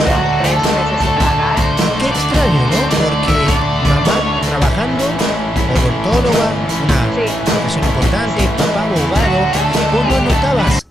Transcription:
0.05 fingered electric bass D2, overdriven electric guitar D3 A3 D4 F#4 A4, lead electric guitar F#3 F#4, kick, closed hi-hat
0.43 fingered electric bass D2, lead electric guitar A3 A4, closed hi-hat
0.63 fingered electric bass D2, overdriven electric guitar D3 A3 D4 F#4 A4, snare, closed hi-hat
0.99 fingered electric bass D2, overdriven electric guitar D3 A3 D4 F#4 A4, kick, closed hi-hat
1.18 fingered electric bass D2, overdriven electric guitar D3 A3 D4 F#4, lead electric guitar A3 A4, kick, closed hi-hat
1.22 overdriven electric guitar A4
1.56 fingered electric bass D2, lead electric guitar F#4 C5, kick, closed hi-hat
1.77 fingered electric bass B1, overdriven electric guitar D3 A3 D4 F#4 A4, snare, closed hi-hat
2.11 fingered electric bass D2, overdriven electric guitar D3 A3 D4 F#4, lead electric guitar D5, closed hi-hat
2.16 lead electric guitar D4, overdriven electric guitar A4
2.31 fingered electric bass D2, overdriven electric guitar D3 A3 D4 F#4 A4, lead electric guitar F#4 C5, kick, closed hi-hat
2.69 lead electric guitar C5, closed hi-hat
2.74 lead electric guitar C4
2.90 fingered electric bass D2, overdriven electric guitar D3 A3 D4 F#4 A4, lead electric guitar D4 D5, snare, closed hi-hat
3.27 fingered electric bass D2, overdriven electric guitar D3 A3 D4 F#4 A4, lead electric guitar E5, kick, closed hi-hat
3.32 lead electric guitar E4
3.47 fingered electric bass D2, overdriven electric guitar D3 A3 D4 F#4 A4, lead electric guitar D4 D5, kick, closed hi-hat
3.85 fingered electric bass D2, kick, closed hi-hat
4.03 fingered electric bass D2, overdriven electric guitar D3 A3 D4 F#4 A4, closed hi-hat
4.07 lead electric guitar C#4 C#5, snare
4.40 fingered electric bass D2, overdriven electric guitar D3 A3 D4 F#4 A4, closed hi-hat
4.61 fingered electric bass A1, overdriven electric guitar A2 E3 A3 C#4 E4, kick, closed hi-hat
4.97 fingered electric bass A1, closed hi-hat
5.18 fingered electric bass A1, overdriven electric guitar A2 E3 A3 C#4 E4, snare, closed hi-hat
5.56 fingered electric bass A1, overdriven electric guitar A2 E3 A3 C#4 E4, kick, closed hi-hat
5.75 fingered electric bass A1, overdriven electric guitar A2 E3 A3 C#4 E4, kick, closed hi-hat
6.12 fingered electric bass A1, kick, closed hi-hat
6.24 snare
6.31 fingered electric bass G1, overdriven electric guitar A2 E3 A3 C#4 E4, snare, closed hi-hat
6.69 fingered electric bass A1, overdriven electric guitar A2 E3 A3 C#4 E4, closed hi-hat
6.87 fingered electric bass A1, overdriven electric guitar A2 E3 A3 C#4 E4, kick, closed hi-hat
7.27 closed hi-hat
7.46 fingered electric bass A1, overdriven electric guitar A2 E3 A3 C#4 E4, snare, closed hi-hat
7.82 fingered electric bass A1, overdriven electric guitar A2 E3 A3 C#4 E4, kick, closed hi-hat
8.02 fingered electric bass A1, overdriven electric guitar A2 E3 A3 C#4 E4, kick, closed hi-hat
8.39 fingered electric bass A1, kick, closed hi-hat
8.58 fingered electric bass A1, overdriven electric guitar A2 E3 A3 C#4 E4, snare, closed hi-hat
8.95 fingered electric bass E2, overdriven electric guitar A2 E3 A3 C#4 E4, closed hi-hat
9.15 fingered electric bass D2, overdriven electric guitar D3 F#3 A3 D4, lead electric guitar F#3 F#4, kick, closed hi-hat
9.53 fingered electric bass D2, lead electric guitar A3 A4, closed hi-hat
9.73 fingered electric bass D2, overdriven electric guitar D3 F#3 A3 D4, snare, closed hi-hat
10.05 overdriven electric guitar D3, lead electric guitar G3
10.10 fingered electric bass D2, overdriven electric guitar F#3 A3 D4, lead electric guitar G4, kick, closed hi-hat
10.30 fingered electric bass D2, overdriven electric guitar D3 F#3 A3 D4, lead electric guitar A3 A4, kick, closed hi-hat
10.58 lead electric guitar D4 B4
10.67 fingered electric bass D2, lead electric guitar F#4, kick, closed hi-hat
10.71 lead electric guitar C5

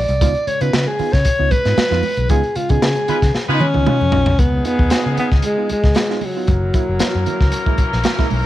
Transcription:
Already playing: alto saxophone D5
0.09 fingered electric bass C2, closed hi-hat
0.21 fingered electric bass C#2, reed electric piano B3 D#4 F4, kick, closed hi-hat, muted conga
0.35 closed hi-hat
0.47 reed electric piano C#3 G#3, alto saxophone C#5, muted fingered electric bass stroke, closed hi-hat
0.61 fingered electric bass C#3, reed electric piano B3 D#4 F4, alto saxophone B4, closed hi-hat
0.73 fingered electric bass C#3, snare, high conga
0.87 reed electric piano C#3 G#3, alto saxophone G#4
0.99 reed electric piano B3 D#4 F4, muted fingered electric bass stroke, open hi-hat, low conga
1.13 fingered electric bass C#3, alto saxophone C#5, kick, snare, closed hi-hat
1.25 kick, closed hi-hat
1.39 fingered electric bass C#2, reed electric piano B3 D#4 F4
1.51 reed electric piano C#3 G#3, alto saxophone B4, kick, closed hi-hat, muted conga
1.65 fingered electric bass G#2, reed electric piano B3 D#4 F4, snare, closed hi-hat
1.77 muted fingered electric bass stroke, snare, high conga
1.91 fingered electric bass F2, reed electric piano B3 D#4 F4, snare, closed hi-hat, high conga
2.03 open hi-hat, high conga
2.17 fingered electric bass B1, reed electric piano C#3 G#3, closed hi-hat
2.29 fingered electric bass C#2, reed electric piano B3 D#4 F4, alto saxophone G#4, kick, closed hi-hat, muted conga
2.43 closed hi-hat
2.55 reed electric piano C#3 G#3, alto saxophone F4, muted fingered electric bass stroke, closed hi-hat
2.69 fingered electric bass C#3, reed electric piano B3 D#4 F4, alto saxophone G#4, kick, closed hi-hat
2.82 fingered electric bass C#3, snare, high conga
2.95 reed electric piano C#3 G#3, closed hi-hat
3.08 horn section G#3 B3 F4 B4, reed electric piano B3 D#4 F4, muted fingered electric bass stroke, closed hi-hat, low conga
3.22 fingered electric bass C#3, kick, snare, closed hi-hat
3.35 muted fingered electric bass stroke, snare
3.49 fingered electric bass C#3, horn section G#3 B3 F4 B4, reed electric piano B3 D#4 F4
3.54 alto saxophone D#4
3.60 reed electric piano C#3 G#3, alto saxophone C#4, high tom, muted conga
3.74 fingered electric bass C#2, reed electric piano B3 D#4 F4, high tom
3.86 reed electric piano D#4 F4, mid tom, high conga
4.01 fingered electric bass F2, reed electric piano C#3 G#3, high conga
4.12 fingered electric bass A#1, reed electric piano D#4 F4, floor tom, high conga
4.26 fingered electric bass B1, floor tom
4.39 fingered electric bass C#2, reed electric piano C#3 G#3, horn section F3 G#3 D#4 G#4, alto saxophone B3, kick, closed hi-hat, muted conga
4.65 alto saxophone B3, reed electric piano D#4 F4, closed hi-hat
4.79 fingered electric bass D#2, kick
4.90 reed electric piano D#4 F4, snare, closed hi-hat, high conga
5.05 reed electric piano C#3 G#3, fingered electric bass C#3
5.17 alto saxophone B3, reed electric piano D#4 F4, closed hi-hat, low conga
5.31 fingered electric bass C#2, kick, snare
5.42 reed electric piano C#3 G#3, alto saxophone G#3, closed hi-hat, muted conga
5.58 reed electric piano B3 D#4 F4
5.69 alto saxophone G#3, muted fingered electric bass stroke, closed hi-hat, muted conga
5.84 fingered electric bass C#2, kick, snare
5.95 snare, closed hi-hat, high conga
6.10 reed electric piano B3 D#4 F4, snare
6.21 reed electric piano C#3 G#3, open hi-hat, high conga
6.25 alto saxophone F#3
6.36 reed electric piano B3 D#4 F4
6.47 fingered electric bass F#1, horn section E3 A#3 C#4 A#4, reed electric piano F#3, kick, closed hi-hat, muted conga
6.74 reed electric piano A#3 E4, kick, closed hi-hat
6.89 fingered electric bass F#1
6.99 reed electric piano A#3 E4, muted fingered electric bass stroke, snare, closed hi-hat, high conga
7.15 fingered electric bass F#2, reed electric piano F#3
7.26 reed electric piano A#3 E4, closed hi-hat, low conga
7.41 fingered electric bass C#2, kick, snare
7.52 reed electric piano F#3, closed hi-hat, muted conga
7.66 reed electric piano G#3 A#3 E4, kick
7.78 muted fingered electric bass stroke, kick, closed hi-hat, muted conga
7.93 fingered electric bass A#1, snare
8.04 snare, closed hi-hat, high conga
8.19 reed electric piano G#3 A#3 E4, kick, snare
8.30 fingered electric bass B1, reed electric piano F#3, open hi-hat, high conga

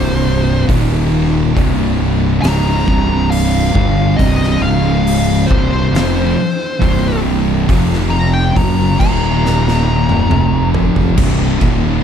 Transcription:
Already playing: fingered electric bass C1, distorted electric guitar C2 G2 C3, lead electric guitar C5
0.67 fingered electric bass D#1, distorted electric guitar D#2 A#2 D#3, kick, open hi-hat
1.55 fingered electric bass C1, distorted electric guitar C2 G2 C3, kick, open hi-hat
2.42 fingered electric bass C#1, distorted electric guitar C#2 G#2 C#3, lead electric guitar A#5, snare, open hi-hat
2.87 fingered electric bass C1, distorted electric guitar C2 G2 C3, kick
3.30 lead electric guitar F5, open hi-hat
3.75 fingered electric bass G1, distorted electric guitar G2 D3 G3, kick
4.17 fingered electric bass C1, distorted electric guitar C2 G2 C3, lead electric guitar D#5, kick, open hi-hat
4.43 snare
4.61 fingered electric bass C#1, distorted electric guitar C#2 G#2 C#3, lead electric guitar F5
5.07 open hi-hat
5.46 fingered electric bass C1, distorted electric guitar C2, lead electric guitar C5
5.51 distorted electric guitar G2 C3, kick
5.92 fingered electric bass F1, distorted electric guitar F2 C3 F3, snare, open hi-hat
6.82 fingered electric bass C1, distorted electric guitar C2 G2 C3, kick, open hi-hat
7.68 fingered electric bass F1, distorted electric guitar F2 C3 F3, kick, open hi-hat
7.93 snare
8.10 lead electric guitar A#5
8.34 lead electric guitar G5
8.56 fingered electric bass F#1, distorted electric guitar F#2 C#3 F#3, lead electric guitar A#5, kick, open hi-hat
8.98 fingered electric bass D#1, distorted electric guitar D#2 A#2 D#3, lead electric guitar A#5, kick, crash
9.46 snare
9.68 snare
10.09 high tom
10.29 fingered electric bass F1, distorted electric guitar F2 C3 F3, mid tom
10.74 floor tom
10.96 floor tom
11.17 fingered electric bass C1, distorted electric guitar C2 G2 C3, kick, crash
11.61 fingered electric bass D#1, distorted electric guitar D#2 A#2 D#3, kick, ride

